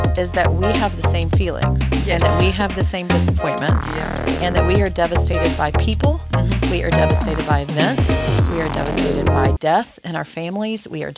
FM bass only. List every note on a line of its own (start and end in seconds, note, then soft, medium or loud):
0.00 0.26 F1 medium
0.26 0.43 E1 medium
0.45 1.02 F1 loud
1.04 1.61 F1 loud
1.62 2.19 C2 loud
2.21 2.78 F1 loud
3.10 3.37 F2 loud
4.56 5.13 D#1 medium
5.15 5.72 D#1 loud
5.74 6.31 D#1 loud
6.33 6.90 A#1 loud
6.92 7.07 D#2 medium
9.27 9.57 F1 loud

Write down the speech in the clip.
is that we have the same feelings, and that we have the same disappointments, Yep. and that we are devastated by people, Mm-hmm. we are devastated by events, we are devastated by death in our families, we are